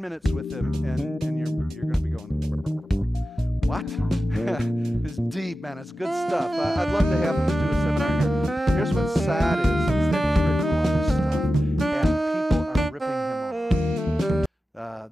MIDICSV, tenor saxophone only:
0, 0, Header, 1, 2, 480
1, 0, Start_track
1, 0, Tempo, 480384
1, 264, Time_signature, 7, 3, 24, 8
1, 14444, End_track
2, 0, Start_track
2, 0, Title_t, "Tenor saxophone"
2, 0, Program_c, 0, 66
2, 6042, Note_on_c, 0, 65, 91
2, 6520, Note_on_c, 0, 64, 89
2, 6535, Note_off_c, 0, 65, 0
2, 6776, Note_on_c, 0, 62, 79
2, 6791, Note_off_c, 0, 64, 0
2, 7026, Note_on_c, 0, 63, 89
2, 7041, Note_off_c, 0, 62, 0
2, 7246, Note_on_c, 0, 60, 75
2, 7261, Note_off_c, 0, 63, 0
2, 7485, Note_on_c, 0, 62, 86
2, 7500, Note_off_c, 0, 60, 0
2, 7961, Note_off_c, 0, 62, 0
2, 7986, Note_on_c, 0, 62, 83
2, 8230, Note_on_c, 0, 58, 80
2, 8245, Note_off_c, 0, 62, 0
2, 8453, Note_off_c, 0, 58, 0
2, 8466, Note_on_c, 0, 60, 88
2, 8898, Note_off_c, 0, 60, 0
2, 8949, Note_on_c, 0, 58, 79
2, 9193, Note_on_c, 0, 55, 81
2, 9208, Note_off_c, 0, 58, 0
2, 9418, Note_on_c, 0, 65, 95
2, 9433, Note_off_c, 0, 55, 0
2, 9891, Note_on_c, 0, 63, 84
2, 9906, Note_off_c, 0, 65, 0
2, 10114, Note_off_c, 0, 63, 0
2, 10120, Note_on_c, 0, 62, 86
2, 10617, Note_on_c, 0, 63, 89
2, 10632, Note_off_c, 0, 62, 0
2, 11089, Note_on_c, 0, 60, 74
2, 11104, Note_off_c, 0, 63, 0
2, 11529, Note_off_c, 0, 60, 0
2, 11794, Note_on_c, 0, 62, 84
2, 12028, Note_on_c, 0, 63, 93
2, 12043, Note_off_c, 0, 62, 0
2, 12747, Note_off_c, 0, 63, 0
2, 12762, Note_on_c, 0, 62, 81
2, 12866, Note_off_c, 0, 62, 0
2, 12997, Note_on_c, 0, 60, 81
2, 13506, Note_on_c, 0, 58, 79
2, 13521, Note_off_c, 0, 60, 0
2, 13970, Note_on_c, 0, 57, 66
2, 13985, Note_off_c, 0, 58, 0
2, 14197, Note_off_c, 0, 57, 0
2, 14203, Note_on_c, 0, 55, 80
2, 14444, Note_off_c, 0, 55, 0
2, 14444, End_track
0, 0, End_of_file